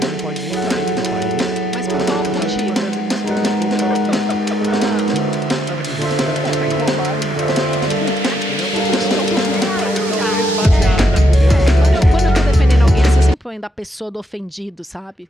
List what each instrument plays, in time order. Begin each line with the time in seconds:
Already playing: tine electric piano F#3 E4 G#4 A4 F#5, riser
0.02 snare, closed hi-hat, ride
0.19 closed hi-hat, ride
0.36 closed hi-hat, open hi-hat
0.50 tine electric piano F#3 E4 G#4, closed hi-hat, ride
0.55 tine electric piano A4 F#5
0.62 snare, closed hi-hat
0.70 snare, closed hi-hat, ride
0.88 closed hi-hat, ride
0.97 snare, closed hi-hat
1.01 tine electric piano F#3 E4 G#4, closed hi-hat
1.05 tine electric piano A4 F#5, ride
1.22 closed hi-hat, ride
1.31 closed hi-hat
1.39 snare, closed hi-hat, ride
1.56 closed hi-hat, ride
1.73 closed hi-hat, ride
1.87 tine electric piano F#3 E4 G#4, closed hi-hat, ride
1.92 tine electric piano A4 F#5
2.00 snare, closed hi-hat
2.07 snare, closed hi-hat, ride
2.25 closed hi-hat, ride
2.34 snare, closed hi-hat
2.38 tine electric piano G#3 D#4 A#4, closed hi-hat, ride
2.43 tine electric piano B4 F#5
2.59 closed hi-hat, ride
2.68 closed hi-hat
2.76 snare, closed hi-hat, ride
2.93 closed hi-hat, ride
3.10 snare, closed hi-hat, ride
3.24 tine electric piano G#3 D#4 A#4, closed hi-hat, ride
3.29 tine electric piano B4 F#5
3.36 snare, closed hi-hat
3.44 snare, closed hi-hat, ride
3.62 closed hi-hat, ride
3.71 snare, closed hi-hat
3.75 tine electric piano G#3 D#4 A#4, closed hi-hat
3.80 tine electric piano B4 F#5, ride
3.95 closed hi-hat, ride
4.05 closed hi-hat
4.13 snare, closed hi-hat, ride
4.30 closed hi-hat, ride
4.47 closed hi-hat, ride
4.61 tine electric piano G#3 D#4 A#4, closed hi-hat, ride
4.66 tine electric piano B4 F#5
4.73 snare, closed hi-hat
4.82 snare, closed hi-hat, ride
4.99 closed hi-hat, ride
5.08 snare, closed hi-hat
5.12 tine electric piano D3 D4 F4, closed hi-hat, ride
5.18 tine electric piano C5 E5
5.33 closed hi-hat, ride
5.42 closed hi-hat
5.50 snare, closed hi-hat, ride
5.67 closed hi-hat, ride
5.85 closed hi-hat, open hi-hat
5.98 tine electric piano D3 D4 F4, closed hi-hat, ride
6.03 tine electric piano C5 E5
6.11 snare, closed hi-hat
6.19 snare, closed hi-hat, ride
6.36 closed hi-hat, ride
6.45 snare, closed hi-hat
6.50 tine electric piano D3 D4 F4, closed hi-hat, ride
6.55 tine electric piano C5 E5
6.70 closed hi-hat, ride
6.80 closed hi-hat
6.88 snare, closed hi-hat, ride
7.05 closed hi-hat, ride
7.22 closed hi-hat, ride
7.36 tine electric piano D3 D4 F4, closed hi-hat, ride
7.41 tine electric piano C5 E5
7.48 snare, closed hi-hat
7.56 snare, closed hi-hat, ride
7.73 closed hi-hat, ride
7.82 snare, closed hi-hat
7.87 tine electric piano G3 D4 A4, closed hi-hat
7.91 tine electric piano A#4 F5, ride
8.07 closed hi-hat, ride
8.17 closed hi-hat
8.24 snare, closed hi-hat, ride
8.41 closed hi-hat, ride
8.59 closed hi-hat, open hi-hat
8.73 tine electric piano G3 D4 A4, closed hi-hat
8.78 tine electric piano A#4 F5
8.85 closed hi-hat
8.93 snare, closed hi-hat, ride
9.11 snare, closed hi-hat, ride
9.20 closed hi-hat
9.24 tine electric piano G3 D4 A4, closed hi-hat, ride
9.29 tine electric piano A#4 F5
9.37 snare, closed hi-hat, ride
9.45 closed hi-hat
9.54 closed hi-hat, ride
9.62 snare, closed hi-hat, ride
9.79 closed hi-hat, ride
9.96 closed hi-hat, ride
10.13 closed hi-hat
10.19 tine electric piano G3 D4 A4, closed hi-hat
10.24 tine electric piano A#4 A5
10.61 sub bass F#1, tine electric piano F#3 E4 G#4, soft synth lead E5, kick, closed hi-hat, ride, impact
10.67 tine electric piano A4 F#5
10.74 tambourine
10.82 closed hi-hat, ride, tambourine
10.91 snare
10.99 soft synth lead D#5, snare, closed hi-hat, ride
11.16 sub bass C#2, snare, closed hi-hat, ride, tambourine
11.33 soft synth lead C#5, closed hi-hat, open hi-hat
11.47 tine electric piano F#3 E4 G#4, kick, snare, closed hi-hat, tambourine
11.51 tine electric piano A4 F#5, ride
11.60 snare, tambourine
11.68 soft synth lead E5, snare, closed hi-hat, ride
11.77 tambourine
11.84 closed hi-hat, ride, tambourine
11.94 snare
11.99 sub bass F#1, tine electric piano F#3 E4 G#4, soft synth lead F#5, kick, closed hi-hat, ride
12.04 tine electric piano A4 F#5
12.11 tambourine
12.19 closed hi-hat, ride, tambourine
12.28 snare
12.36 snare, closed hi-hat, ride
12.53 sub bass C#2, kick, closed hi-hat, ride, tambourine
12.70 snare, closed hi-hat, ride
12.84 tine electric piano F#3 E4 G#4, kick, closed hi-hat, ride, tambourine
12.89 tine electric piano A4 F#5
12.97 snare, tambourine
13.04 snare, closed hi-hat, ride
13.14 snare, tambourine
13.22 closed hi-hat, ride, tambourine
13.31 snare